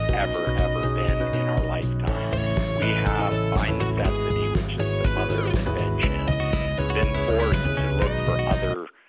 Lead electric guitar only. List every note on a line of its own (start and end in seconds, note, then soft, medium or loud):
0.00 1.78 D#5 medium
2.33 2.84 C#5 loud
2.82 3.07 B4 medium
3.07 3.53 A4 medium
3.81 3.87 F#4 medium
4.05 4.52 G#4 medium
4.80 5.05 C#5 medium
5.05 5.51 B4 medium
6.28 6.78 D#5 loud
6.79 7.55 C#5 medium
7.54 8.04 B4 medium
8.03 8.75 D#5 medium